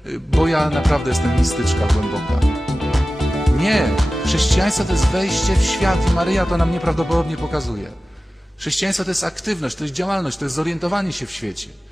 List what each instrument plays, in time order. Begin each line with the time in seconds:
0.33 analog synth bass E2, synth arpeggio sound E3, analog polysynth B3 E4 G4 B4, lead electric guitar G4, analog synth pad B4 E5 G5 E6, kick, closed hi-hat, tambourine
0.46 synth arpeggio sound E4, closed hi-hat, tambourine
0.60 analog synth bass E2, synth arpeggio sound D3, closed hi-hat, tambourine
0.73 analog synth bass E2, synth arpeggio sound E3, analog polysynth B3 E4 G4 D5, lead electric guitar G4, closed hi-hat, tambourine
0.85 analog synth bass E2, synth arpeggio sound D3, kick, clap, closed hi-hat, tambourine
0.99 synth arpeggio sound E3, closed hi-hat, tambourine
1.12 analog synth bass E2, synth arpeggio sound E3, analog polysynth B3 E4 G4 B4, lead electric guitar G4, closed hi-hat, tambourine
1.25 analog synth bass E2, synth arpeggio sound E4, closed hi-hat, tambourine
1.38 analog synth bass E2, synth arpeggio sound E3, kick, closed hi-hat, tambourine
1.51 synth arpeggio sound E3, lead electric guitar G4, closed hi-hat, tambourine
1.64 analog synth bass E2, synth arpeggio sound D3, analog polysynth B3 E4 G4 B4, closed hi-hat, tambourine
1.77 analog synth bass E2, synth arpeggio sound E3, closed hi-hat, high tom, tambourine
1.90 analog synth bass E2, synth arpeggio sound E4, kick, clap, closed hi-hat, tambourine
2.03 synth arpeggio sound E3, analog polysynth B3 E4 G4 B4, lead electric guitar B4, closed hi-hat, tambourine
2.16 analog synth bass E2, synth arpeggio sound E3, closed hi-hat, tambourine
2.29 analog synth bass D2, synth arpeggio sound B3, tambourine
2.42 analog synth bass D2, synth arpeggio sound D3, analog polysynth D4 E4 F#4 A4, lead electric guitar A4, analog synth pad A4 F#5 D6, kick, closed hi-hat, tambourine
2.55 synth arpeggio sound D4, closed hi-hat, tambourine
2.68 analog synth bass D2, synth arpeggio sound C3, closed hi-hat, high tom, tambourine
2.81 analog synth bass D2, synth arpeggio sound D3, analog polysynth D4 E4 F#4 B4, lead electric guitar A4, closed hi-hat, tambourine
2.93 analog synth bass D2, synth arpeggio sound C3, kick, clap, closed hi-hat, high tom, tambourine
3.07 synth arpeggio sound D3, closed hi-hat, tambourine
3.20 analog synth bass D2, synth arpeggio sound D3, analog polysynth D4 E4 F#4 A4, lead electric guitar A4, closed hi-hat, high tom, tambourine
3.33 analog synth bass D2, synth arpeggio sound D4, closed hi-hat, tambourine
3.46 analog synth bass D2, synth arpeggio sound D3, kick, closed hi-hat, tambourine
3.60 synth arpeggio sound D3, lead electric guitar A4, closed hi-hat, high tom, tambourine
3.73 analog synth bass D2, synth arpeggio sound C3, analog polysynth D4 E4 F#4 A4, closed hi-hat, tambourine
3.86 analog synth bass D2, synth arpeggio sound D3, closed hi-hat, tambourine
3.99 analog synth bass D2, synth arpeggio sound D4, kick, clap, closed hi-hat, tambourine
4.12 synth arpeggio sound D3, analog polysynth D4 E4 F#4 A4, lead electric guitar C5, closed hi-hat, tambourine
4.25 analog synth bass D2, synth arpeggio sound D3, closed hi-hat, tambourine
4.38 analog synth bass C2, synth arpeggio sound A3, tambourine
4.51 analog synth bass A1, synth arpeggio sound A3, analog polysynth C4 E4 A4 B4, lead electric guitar A4, analog synth pad B4 A5, kick, closed hi-hat, tambourine
4.64 synth arpeggio sound A4, closed hi-hat, tambourine
4.77 analog synth bass A1, synth arpeggio sound G3, closed hi-hat, tambourine
4.90 analog synth bass A1, synth arpeggio sound A3, analog polysynth C4 E4 A4 C5, lead electric guitar A4, closed hi-hat, tambourine
5.03 analog synth bass A1, synth arpeggio sound G3, kick, clap, closed hi-hat, tambourine
5.16 synth arpeggio sound A3, closed hi-hat, tambourine
5.29 analog synth bass A1, synth arpeggio sound A3, analog polysynth C4 E4 A4 B4, lead electric guitar A4, closed hi-hat, tambourine
5.42 analog synth bass A1, synth arpeggio sound A4, closed hi-hat, tambourine
5.55 analog synth bass A1, synth arpeggio sound A3, kick, closed hi-hat, tambourine
5.68 synth arpeggio sound A3, lead electric guitar A4, closed hi-hat, tambourine
5.81 analog synth bass A1, synth arpeggio sound G3, analog polysynth C4 E4 A4 B4, closed hi-hat, tambourine
5.94 analog synth bass A1, synth arpeggio sound A3, closed hi-hat, high tom, tambourine
6.07 analog synth bass A1, synth arpeggio sound A4, kick, clap, closed hi-hat, tambourine
6.20 synth arpeggio sound A3, analog polysynth C4 E4 A4 B4, lead electric guitar C5, closed hi-hat, tambourine
6.33 analog synth bass A1, synth arpeggio sound A3, closed hi-hat, tambourine
6.46 analog synth bass G1, synth arpeggio sound E4, tambourine
6.59 analog synth bass B1, synth arpeggio sound B2, analog polysynth B3 D4 F#4 B4, lead electric guitar F#4, analog synth pad D5 F#5 D6, kick, closed hi-hat, tambourine
6.73 synth arpeggio sound B3, closed hi-hat, tambourine
6.86 analog synth bass B1, synth arpeggio sound A2, closed hi-hat, high tom, tambourine
6.99 analog synth bass B1, synth arpeggio sound B2, analog polysynth B3 D4 F#4 D5, lead electric guitar F#4, closed hi-hat, tambourine
7.12 analog synth bass B1, synth arpeggio sound A2, kick, clap, closed hi-hat, high tom, tambourine
7.25 synth arpeggio sound B2, closed hi-hat, tambourine
7.38 analog synth bass B1, synth arpeggio sound B2, analog polysynth B3 D4 F#4 B4, lead electric guitar F#4, closed hi-hat, high tom, tambourine
7.51 analog synth bass B1, synth arpeggio sound B3, closed hi-hat, tambourine
7.64 analog synth bass B1, synth arpeggio sound B2, kick, closed hi-hat, tambourine
7.77 synth arpeggio sound B2, lead electric guitar A4, kick, closed hi-hat, high tom, tambourine
7.90 analog synth bass B1, synth arpeggio sound A2, closed hi-hat, tambourine
8.03 analog synth bass B1, synth arpeggio sound B2, closed hi-hat, tambourine
8.16 analog synth bass A1, synth arpeggio sound B3, analog polysynth B3 D4 F#4 E5, kick, clap, closed hi-hat, tambourine
8.29 synth arpeggio sound B2, lead electric guitar B4, closed hi-hat, tambourine
8.42 analog synth bass B1, synth arpeggio sound B2, analog polysynth B3 D4 F#4 D5, closed hi-hat, tambourine
8.55 analog synth bass B1, synth arpeggio sound F#3, closed hi-hat, tambourine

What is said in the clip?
bo ja naprawdę jestem mistyczka głęboka. Nie. Chrześcijaństwo to jest wejście w świat i Maryja to nam nieprawdopodobnie pokazuje. Chrześcijaństwo to jest aktywność, to jest działalność, to jest zorientowanie się w świecie.